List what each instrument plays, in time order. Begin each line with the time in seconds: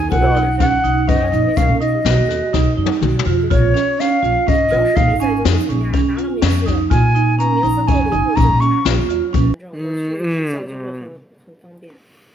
Already playing: flute G#5
0.11 upright bass B1, vibraphone F4, flute F#5, kick, closed hi-hat
0.35 vibraphone D#4, closed hi-hat
0.59 vibraphone C#4, flute F#5, kick, snare, closed hi-hat
0.84 upright bass B1, vibraphone D#4, closed hi-hat
1.08 upright bass F#2, vibraphone C#4, flute D#5, kick, closed hi-hat
1.32 upright bass A#1, vibraphone D#4, closed hi-hat
1.57 upright bass B1, vibraphone C#4, flute F5, kick, closed hi-hat
1.68 upright bass B2
1.80 vibraphone D#4, flute D#5, closed hi-hat
2.05 upright bass B1, vibraphone F#4, snare, closed hi-hat
2.17 upright bass D#2
2.29 vibraphone F#4, snare, closed hi-hat
2.53 upright bass B1, vibraphone D#4, kick, snare
2.77 upright bass F#2, vibraphone D#4
2.86 high tom
3.01 upright bass B1, vibraphone F#4, mid tom
3.19 mid tom
3.26 upright bass F2, vibraphone F4
3.50 upright bass A#1, vibraphone F4, flute C#5, kick, closed hi-hat
3.74 vibraphone C#4, snare, closed hi-hat
3.98 vibraphone C#4, flute F5, snare, closed hi-hat
4.23 upright bass A#1, vibraphone F4, closed hi-hat
4.47 upright bass G#1, vibraphone C#4, flute D#5, kick, closed hi-hat
4.71 upright bass A#1, vibraphone F4, closed hi-hat
4.96 upright bass A#2, vibraphone D#4, flute F5, kick, closed hi-hat
5.08 upright bass G#1
5.20 vibraphone C#4, flute G#5, closed hi-hat
5.45 upright bass F2, vibraphone D#4, snare, closed hi-hat
5.69 upright bass A#1, vibraphone C#4, closed hi-hat
5.93 vibraphone C#4, kick, closed hi-hat
6.17 vibraphone F4, closed hi-hat
6.42 upright bass F2, vibraphone C#4, snare, closed hi-hat
6.66 vibraphone D#4, kick, snare, closed hi-hat
6.90 upright bass A#2, vibraphone F4, flute G#5, kick, closed hi-hat
7.15 vibraphone D#4, closed hi-hat
7.39 vibraphone C#4, flute A#5, closed hi-hat
7.63 upright bass A#1, vibraphone D#4, closed hi-hat
7.87 upright bass F2, vibraphone C#4, flute G#5, kick, closed hi-hat
8.12 upright bass G#1, vibraphone D#4, closed hi-hat
8.36 upright bass A#1, vibraphone C#4, flute A#5, kick, closed hi-hat
8.49 upright bass A#2
8.60 vibraphone C#4, flute C#6, closed hi-hat
8.85 upright bass A#1, vibraphone F4, snare, closed hi-hat
8.97 upright bass D#2
9.09 vibraphone F4, closed hi-hat
9.33 upright bass A#1, vibraphone C#4, kick, closed hi-hat